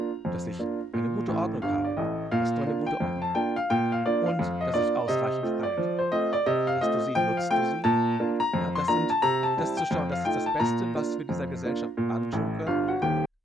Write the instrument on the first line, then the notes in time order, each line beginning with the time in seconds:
upright piano
Already playing: A#5
0.25 F2
0.59 A#3 D4 F4
0.93 A#2
1.28 A1 A2
1.62 G1 G2 F5
1.85 D5
1.97 A1 A2 D#5
2.31 A#2 F5
2.67 A#3 D4 F4
2.86 G5
3.00 F2
3.22 A5
3.35 A#3 D4 F4 G5
3.56 F5
3.70 A#2 G5
3.92 F5
4.06 A#3 D4 F4 D5
4.26 F5
4.39 F2
4.61 D#5
4.74 A#3 D4 F4 D5
5.08 C3 D#5
5.43 A3 C4 F4
5.63 D5
5.78 F3
5.99 C5
6.12 A3 C4 F4 D#5
6.33 D5
6.46 C3 D#5
6.67 F5
6.81 A3 C4 F4 D#5
7.15 F3 G5
7.37 F5
7.51 A3 C4 F4 G5
7.84 A#2 A5
8.20 A#3 D4 F4
8.40 A#5
8.53 F2
8.75 C6
8.88 A#3 D4 F4 A#5
9.10 A5
9.22 C3 A#5
9.43 A5
9.57 G3 C4 E4
9.77 G5
9.91 F2
10.12 F5
10.25 A3 D#4 F4 G5
10.46 A5
10.60 A#2 A#5
10.95 A#3 D4 F4
11.29 F2
11.64 A#3 D4 F4
11.97 A#2
12.33 A1 A2
12.67 G1 G2 F4 F5
12.88 F#4 F#5
13.02 D#1 D#2 G4 G5